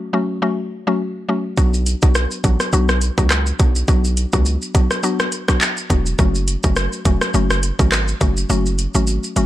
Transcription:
Already playing: synth pluck F#3 A3 C#4 F#4
0.13 synth pluck F#3 A3 C#4 F#4
0.42 synth pluck F#3 A3 C#4 F#4
0.87 synth pluck F#3 A3 C#4 F#4
1.29 synth pluck F#3 A3 C#4 F#4
1.57 808-style bass B1, synth pluck F#3 B3 D4 F#4, kick, shaker
1.74 shaker
1.86 closed hi-hat, shaker
2.02 808-style bass B1, synth pluck F#3 B3 D4 F#4, kick, shaker
2.15 cross-stick, shaker
2.31 shaker
2.44 808-style bass A1, synth pluck F#3 B3 D4 F#4, kick, closed hi-hat, shaker
2.60 cross-stick, shaker
2.73 808-style bass B1, synth pluck F#3 B3 D4 F#4, shaker
2.89 cross-stick, shaker
3.01 closed hi-hat, shaker
3.18 808-style bass C#2, synth pluck F#3 B3 D4 F#4, kick, shaker
3.30 cross-stick, clap, shaker
3.47 shaker
3.59 808-style bass B1, synth pluck F#3 B3 D4 F#4, kick, closed hi-hat, shaker
3.76 shaker
3.88 808-style bass B1, synth pluck F#3 B3 D4 F#4, kick, shaker
4.05 shaker
4.17 closed hi-hat, shaker
4.33 808-style bass C#2, synth pluck F#3 B3 D4 F#4, kick, shaker
4.46 shaker
4.62 shaker
4.75 808-style bass B1, synth pluck F#3 B3 D4 F#4, kick, closed hi-hat, shaker
4.91 cross-stick, shaker
5.03 synth pluck F#3 B3 D4 F#4, shaker
5.20 cross-stick, shaker
5.32 closed hi-hat, shaker
5.48 synth pluck F#3 B3 D4 F#4, kick, cross-stick, shaker
5.61 clap, shaker
5.77 shaker
5.90 808-style bass E1, synth pluck F#3 B3 D4 F#4, kick, closed hi-hat, shaker
6.06 shaker
6.19 808-style bass F#1, synth pluck F#3 A3 C#4 F#4, kick, shaker
6.35 shaker
6.48 closed hi-hat, shaker
6.63 808-style bass F#1, synth pluck F#3 A3 C#4 F#4, kick, shaker
6.76 cross-stick, shaker
6.93 shaker
7.05 808-style bass E1, synth pluck F#3 A3 C#4 F#4, kick, closed hi-hat, shaker
7.21 cross-stick, shaker
7.34 808-style bass F#1, synth pluck F#3 A3 C#4 F#4, shaker
7.50 cross-stick, shaker
7.63 closed hi-hat, shaker
7.79 808-style bass G#1, synth pluck F#3 A3 C#4 F#4, kick, shaker
7.92 cross-stick, clap, shaker
8.08 shaker
8.21 808-style bass F#1, synth pluck F#3 A3 C#4 F#4, kick, closed hi-hat, shaker
8.37 shaker
8.50 808-style bass F#1, synth pluck F#3 A3 C#4 F#4, shaker
8.66 shaker
8.79 closed hi-hat, shaker
8.94 808-style bass G#1, synth pluck F#3 A3 C#4 F#4, shaker
9.07 shaker
9.24 shaker
9.36 808-style bass F#1, synth pluck F#3 A3 C#4 F#4, closed hi-hat, shaker

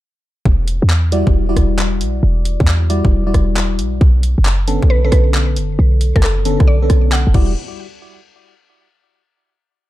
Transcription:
0.45 808-style bass E1, kick
0.68 open hi-hat
0.82 808-style bass E2
0.90 clap
1.12 fm electric piano G3 E4 F#4 D5, open hi-hat
1.27 808-style bass E1, kick
1.49 fm electric piano G3 E4 F#4 D5
1.57 808-style bass E1, kick, cross-stick, open hi-hat
1.79 clap
2.01 808-style bass B1, open hi-hat
2.23 808-style bass E1
2.45 open hi-hat
2.60 808-style bass E2, kick
2.68 clap
2.90 fm electric piano G3 E4 F#4 D5, open hi-hat
3.05 808-style bass E1, kick
3.27 fm electric piano G3 E4 F#4 D5
3.34 808-style bass E1, kick, cross-stick, open hi-hat
3.57 clap
3.79 808-style bass B1, open hi-hat
4.01 808-style bass B1, kick
4.23 open hi-hat
4.38 808-style bass F#1
4.45 clap
4.68 fm electric piano D3 B3 C#4 A4, open hi-hat
4.82 808-style bass B1, kick
4.90 synth pluck B4
5.05 fm electric piano D3 B3 C#4 A4, synth pluck B4
5.12 808-style bass B1, synth pluck B4, kick, cross-stick, open hi-hat
5.34 clap
5.56 808-style bass F#1, open hi-hat
5.79 808-style bass B1
6.01 open hi-hat
6.16 808-style bass F#1, synth pluck A4, kick
6.23 synth pluck A4, clap
6.45 fm electric piano D3 B3 C#4 A4, open hi-hat
6.60 808-style bass B1, kick, cross-stick
6.67 synth pluck D5
6.82 fm electric piano D3 B3 C#4 A4
6.90 808-style bass B1, kick, cross-stick, open hi-hat
7.12 synth pluck F#5, clap
7.27 808-style bass F#1
7.34 808-style bass E1, fm electric piano G3 E4 F#4 D5, kick, crash

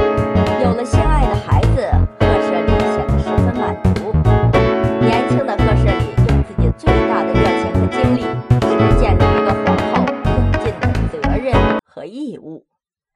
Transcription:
Already playing: grand piano A3 C#4 D#4 G#4
0.06 cajon slap
0.17 analog synth bass F#2, cajon bass
0.34 analog synth bass F#2, horn section A3 D#4 F#4 G#4, cajon slap
0.46 analog synth bass F#2, horn section A3 D#4 F#4 G#4, cajon slap
0.64 analog synth bass F#2, cajon slap
0.76 cajon slap
0.92 analog synth bass F#1, horn section A3 D#4 F#4 G#4, cajon bass
1.05 analog synth bass F#1, cajon slap
1.22 horn section A3 D#4 F#4 G#4, cajon slap
1.34 cajon bass
1.51 analog synth bass F#1, cajon bass
1.63 analog synth bass A1, cajon slap
1.81 cajon slap
1.92 analog synth bass F1, cajon slap
2.10 cajon slap
2.20 analog synth bass F#1, grand piano A3 C#4 D#4 G#4, horn section A3 D#4 F#4 G#4, cajon bass
2.39 cajon slap
2.50 cajon slap
2.67 analog synth bass F#1, horn section A3 D#4 F#4 G#4
2.79 horn section A3 D#4 F#4 G#4, cajon slap
2.97 analog synth bass C#2, cajon slap
3.09 analog synth bass C#2, cajon bass
3.26 horn section A3 D#4 F#4 G#4
3.38 analog synth bass F#2, cajon bass
3.55 horn section A3 D#4 F#4 G#4, cajon slap
3.67 analog synth bass F#2, cajon slap
3.85 analog synth bass F#2, cajon bass
3.96 cajon slap
4.14 analog synth bass D#2, cajon slap
4.25 analog synth bass A1, horn section A3 D#4 F#4 G#4, cajon bass
4.43 analog synth bass A#1, cajon slap
4.53 analog synth bass B1, grand piano A3 C#4 E4 F#4, horn section B3 E4 F#4 A4, cajon bass
4.72 cajon slap
4.84 analog synth bass B2, cajon bass
5.00 analog synth bass B2, horn section B3 E4 F#4 A4, cajon slap
5.12 analog synth bass B2, horn section B3 E4 F#4 A4, cajon slap
5.30 analog synth bass B2, cajon slap
5.42 cajon slap
5.59 analog synth bass B1, horn section B3 E4 F#4 A4, cajon bass
5.71 analog synth bass B1, cajon slap
5.88 horn section B3 E4 F#4 A4, cajon slap
6.00 cajon bass
6.17 analog synth bass B1, cajon bass
6.29 analog synth bass C#2, cajon slap
6.46 cajon slap
6.58 analog synth bass A#1, cajon slap
6.76 cajon slap
6.86 analog synth bass B1, grand piano A3 C#4 E4 F#4, horn section B3 E4 F#4 A4, cajon bass
7.05 cajon slap
7.16 cajon slap
7.34 analog synth bass B1, horn section B3 E4 F#4 A4, cajon slap
7.45 horn section B3 E4 F#4 A4, cajon slap
7.63 analog synth bass F#2, cajon slap
7.74 analog synth bass F#2, cajon bass
7.92 horn section B3 E4 F#4 A4, cajon slap
8.04 analog synth bass B2, cajon bass
8.21 horn section B3 E4 F#4 A4, cajon slap
8.33 analog synth bass B2, cajon slap
8.50 analog synth bass B2, cajon bass
8.62 grand piano A3 C#4 E4 F#4, cajon slap
8.70 grand piano G#4
8.79 analog synth bass A2, horn section B3 E4 F#4 A4, cajon slap
8.91 analog synth bass E1, cajon bass
9.08 analog synth bass F1, cajon slap
9.20 analog synth bass F#1, grand piano A3 C#4 D#4 G#4, horn section A3 D#4 F#4 G#4, cajon bass
9.38 muted clean electric guitar stroke, cajon slap
9.49 analog synth bass F#2, clean electric guitar A3, cajon bass
9.66 analog synth bass F#2, horn section A3 D#4 F#4 G#4, clean electric guitar C#4, cajon slap
9.78 analog synth bass F#2, horn section A3 D#4 F#4 G#4, muted clean electric guitar stroke, cajon slap
9.96 analog synth bass F#2, clean electric guitar B3, cajon slap
10.08 clean electric guitar C#4, cajon slap
10.24 analog synth bass F#1, horn section A3 D#4 F#4 G#4, cajon bass
10.37 analog synth bass F#1, cajon slap
10.54 horn section A3 D#4 F#4 G#4, clean electric guitar D#4, cajon slap
10.66 muted clean electric guitar stroke, cajon bass
10.83 analog synth bass F#1, clean electric guitar B3, cajon bass
10.95 analog synth bass A1, cajon slap
11.12 cajon slap
11.24 analog synth bass F1, clean electric guitar C#4, cajon slap
11.41 cajon slap
11.53 analog synth bass F#1, grand piano A3 C#4 D#4 B4, horn section A3 D#4 F#4 G#4, cajon bass
11.70 muted clean electric guitar stroke, cajon slap

